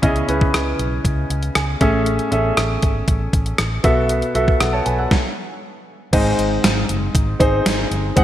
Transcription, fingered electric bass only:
0.03 0.21 C#2 loud
0.28 0.47 C#2 medium
0.54 0.72 C#2 loud
0.79 0.98 B1 medium
1.05 1.23 C#2 loud
1.30 1.48 C#2 medium
1.55 1.74 C#2 medium
1.81 2.17 A1 medium
2.32 2.50 A1 medium
2.57 2.75 A1 medium
2.83 3.01 G#1 medium
3.08 3.26 A1 loud
3.33 3.52 A1 loud
3.59 3.77 A1 medium
3.84 4.21 B1 medium
4.35 4.53 B1 medium
4.61 4.79 B1 medium
4.86 5.04 B1 medium
6.13 6.31 G#1 loud
6.38 6.57 G#1 loud
6.64 6.82 G#1 loud
6.89 7.08 F#1 medium
7.15 7.33 G#1 loud
7.40 7.58 G#1 medium
7.66 7.84 G#1 loud
7.91 8.09 G1 medium
8.17 8.24 G#1 loud

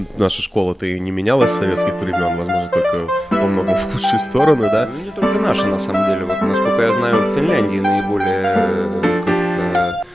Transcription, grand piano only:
1.41 3.28 F3 medium
1.41 3.28 D4 medium
1.41 3.28 A4 medium
3.31 5.18 G3 medium
3.31 5.18 E4 medium
3.31 5.19 B4 medium
5.22 6.39 G3 medium
5.22 6.39 C4 medium
5.22 6.39 A4 medium
6.41 7.11 G3 soft
6.41 7.13 C4 soft
6.41 7.12 A4 medium
7.12 8.53 G3 medium
7.12 8.53 B3 medium
7.12 8.53 A4 medium
8.55 9.03 G3 soft
8.55 9.03 B3 soft
8.55 9.02 A4 medium
9.03 9.15 F3 medium
9.03 9.15 D4 medium
9.03 9.15 A4 medium
9.27 9.75 F3 medium
9.27 9.75 D4 medium
9.27 9.75 G4 loud

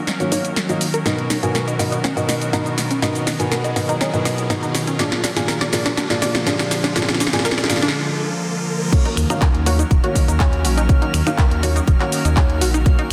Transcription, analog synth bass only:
0.45 0.82 D#2 loud
1.68 1.97 B1 loud
2.41 2.79 B1 loud
3.27 3.35 B1 loud
3.64 3.94 B1 loud
4.38 4.76 B1 loud
5.24 5.32 A#1 loud
5.61 5.90 A#1 loud
5.97 6.05 A#2 loud
6.35 6.73 A#1 loud
7.20 7.28 A#1 loud
9.17 9.25 D#2 medium
9.54 9.84 D#2 loud
9.91 9.99 D#1 loud
10.28 10.66 D#2 loud
10.65 10.94 A#1 medium
11.14 11.22 D#2 loud
11.51 11.80 D#2 loud
11.88 11.96 D#1 loud
12.25 12.63 D#2 loud
12.61 12.91 A#1 medium

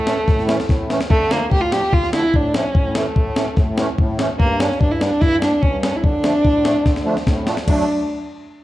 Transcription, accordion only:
0.00 0.17 A2 medium
0.06 0.16 E3 medium
0.06 0.16 A3 medium
0.06 0.17 C#4 medium
0.27 0.58 A2 medium
0.45 0.57 E3 medium
0.45 0.57 A3 medium
0.45 0.58 C#4 loud
0.67 0.98 A2 medium
0.88 0.99 E3 medium
0.88 0.99 A3 medium
0.88 0.99 C#4 medium
1.10 1.40 D3 medium
1.29 1.40 F3 medium
1.29 1.40 A3 medium
1.29 1.41 D4 medium
1.50 1.81 A2 medium
1.71 1.82 F3 medium
1.71 1.82 A3 medium
1.71 1.82 D4 medium
1.93 2.23 D3 medium
2.13 2.23 F3 medium
2.13 2.23 A3 medium
2.13 2.24 D4 medium
2.34 2.64 A2 medium
2.55 2.65 F3 medium
2.55 2.65 A3 medium
2.55 2.65 D4 medium
2.77 3.07 A2 medium
2.96 3.06 E3 medium
2.96 3.06 A3 medium
2.96 3.06 C#4 medium
3.17 3.47 A2 medium
3.36 3.46 E3 medium
3.36 3.46 A3 medium
3.36 3.47 C#4 medium
3.56 3.87 A2 medium
3.77 3.87 E3 medium
3.77 3.88 A3 medium
3.77 3.88 C#4 loud
3.98 4.29 A2 medium
4.17 4.28 E3 medium
4.17 4.29 A3 medium
4.17 4.29 C#4 loud
4.38 4.69 G2 medium
4.59 4.69 G3 medium
4.59 4.70 A#3 medium
4.59 4.70 D4 loud
4.80 5.10 G2 medium
5.00 5.10 G3 medium
5.00 5.11 A#3 medium
5.00 5.11 D4 medium
5.21 5.52 G2 medium
5.41 5.52 G3 medium
5.41 5.52 A#3 medium
5.41 5.52 D4 medium
5.63 5.93 G2 medium
5.81 5.92 G3 medium
5.81 5.93 A#3 medium
5.81 5.93 D4 medium
6.03 6.34 D3 medium
6.22 6.33 F3 medium
6.22 6.34 A3 medium
6.22 6.34 D4 medium
6.44 6.74 A2 medium
6.64 6.74 F3 medium
6.64 6.75 A3 medium
6.64 6.75 D4 medium
6.85 7.16 D3 medium
7.04 7.15 F3 medium
7.04 7.15 A3 medium
7.04 7.16 D4 loud
7.25 7.56 A2 medium
7.45 7.56 F3 medium
7.45 7.56 A3 medium
7.45 7.57 D4 medium
7.66 7.86 F#3 medium
7.66 7.86 A3 medium
7.66 7.86 D4 medium

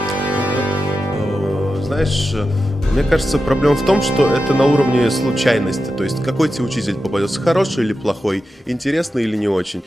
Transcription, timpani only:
0.08 0.16 G2 medium
0.17 0.25 G2 medium
0.26 0.35 G2 medium
0.36 0.43 G2 medium
0.45 0.52 G2 medium
0.54 0.62 G2 medium
0.63 0.72 G2 medium
0.73 0.81 G2 medium
0.83 0.91 G2 medium
0.92 1.01 G2 medium
1.02 1.11 G2 medium
1.12 1.21 G2 loud
1.23 1.31 G2 loud
1.33 1.42 G2 loud
1.43 1.52 G2 loud
1.53 1.63 G2 loud
1.64 1.74 G2 loud
1.75 1.85 G2 loud
1.86 1.95 G2 loud
1.96 2.06 G2 loud
2.07 2.17 G2 loud
2.19 2.29 G2 loud
2.30 2.40 G2 loud
2.42 2.52 G2 loud
2.53 2.63 G2 loud
2.65 2.75 G2 loud
2.82 2.89 C3 medium
2.89 2.95 C3 loud
2.95 3.02 C3 medium
3.02 3.08 C3 loud
3.08 3.15 C3 medium
3.15 3.21 C3 medium
3.22 3.28 C3 medium
3.28 3.35 C3 medium
3.35 3.42 C3 medium
3.42 3.48 C3 medium
3.48 3.55 C3 medium
3.55 3.61 C3 medium
3.62 3.69 C3 medium
3.69 3.75 C3 medium
3.75 3.82 C3 medium
3.82 3.88 C3 medium
3.88 3.95 C3 loud
3.95 4.02 C3 medium
4.02 4.08 C3 loud
4.08 4.15 C3 medium
4.15 4.22 C3 medium
4.22 4.28 C3 medium
4.28 4.35 C3 loud
4.35 4.41 C3 medium
4.41 4.48 C3 loud
4.48 4.54 C3 medium
4.54 4.61 C3 medium
4.61 4.67 C3 medium
4.68 4.75 C3 medium
4.75 4.81 C3 medium
4.81 4.88 C3 loud
4.88 4.94 C3 medium
5.01 5.07 C3 medium
5.08 5.14 C3 loud
5.14 5.21 C3 medium
5.21 5.27 C3 medium
5.28 5.34 C3 medium
5.34 5.40 C3 medium
5.40 5.47 C3 medium
5.47 5.53 C3 medium
5.53 5.59 C3 medium
5.59 5.65 C3 loud
5.65 5.72 C3 medium
5.72 5.78 C3 medium
5.78 5.84 C3 medium
5.84 5.91 C3 medium
5.91 5.97 C3 medium
5.97 6.04 C3 medium
6.04 6.11 C3 medium
6.11 6.17 C3 loud
6.17 6.24 C3 medium
6.24 6.30 C3 medium
6.30 6.37 C3 medium
6.37 6.43 C3 loud
6.43 6.50 C3 medium
6.50 6.56 C3 loud
6.56 6.63 C3 medium
6.63 6.69 C3 medium
6.69 6.76 C3 medium
6.76 6.83 C3 loud
6.83 6.90 C3 medium
6.90 6.97 C3 medium
6.97 7.03 C3 medium
7.03 7.10 C3 medium
7.10 7.17 C3 medium
7.17 7.23 C3 medium
7.23 7.30 C3 medium
7.30 7.37 C3 medium
7.37 7.43 C3 medium
7.43 7.49 C3 medium
7.49 7.56 C3 medium
7.56 7.62 C3 medium
7.63 7.70 C3 medium
7.70 7.77 C3 loud

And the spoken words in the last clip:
Ну вот, э, знаешь, мне кажется, проблема в том, что это на уровне случайности. То есть, какой тебе учитель попадется, хороший или плохой, интересный или не очень.